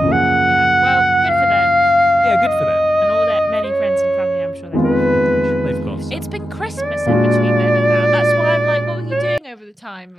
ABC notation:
X:1
M:4/4
L:1/8
Q:"Swing" 1/4=51
K:Gb
V:1 name="Clarinet"
g2 f2 e2 d2 | c2 z =d4 d |]
V:2 name="Grand piano" clef=bass
[G,,D,F,B,A]8 | [F,,E,A,CF]4 [B,,A,=DFG]4 |]